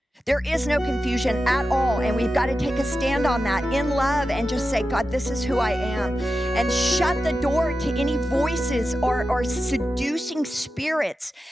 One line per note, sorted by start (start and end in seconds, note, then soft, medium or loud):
0.30 2.64 B1 medium
0.54 0.72 B3 medium
0.78 1.13 F#4 medium
0.78 1.27 F#5 medium
1.26 1.44 B3 medium
1.26 1.50 D#5 medium
1.50 1.85 F#4 medium
1.50 1.74 C#5 medium
1.73 1.98 B4 medium
1.97 2.15 B3 medium
1.97 2.41 D#5 medium
2.21 2.39 F#4 medium
2.45 2.80 B3 medium
2.69 5.00 A1 medium
2.69 3.17 C#5 medium
2.92 3.09 E4 medium
3.15 3.51 B3 medium
3.15 3.64 B4 medium
3.62 3.80 E4 medium
3.62 4.08 A4 medium
3.86 4.21 C#4 soft
4.09 4.76 A4 medium
4.33 4.51 A4 medium
4.56 4.74 C#4 medium
4.80 4.97 G#4 medium
5.03 7.35 B1 medium
5.26 5.44 B3 medium
5.49 5.85 F#4 medium
5.49 5.99 F#5 medium
5.97 6.15 B3 medium
5.97 6.08 D#5 medium
6.20 6.56 F#4 medium
6.20 7.19 C#5 medium
6.68 6.86 B3 medium
6.91 7.09 F#4 medium
7.16 7.51 B3 medium
7.16 7.41 B4 medium
7.40 9.76 B1 medium
7.40 9.28 B4 medium
7.63 7.81 E4 medium
7.86 8.22 B3 medium
8.34 8.52 E4 medium
8.58 8.94 B3 medium
9.07 9.25 G#4 medium
9.31 9.49 B3 medium
9.56 9.74 F#4 medium
9.80 10.02 B1 medium
9.80 10.02 B3 medium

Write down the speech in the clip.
There is no confusion at all. And we've got to take a stand on that in love and just say, God, this is who I am. And shut the door to any voices or, or seducing spirits.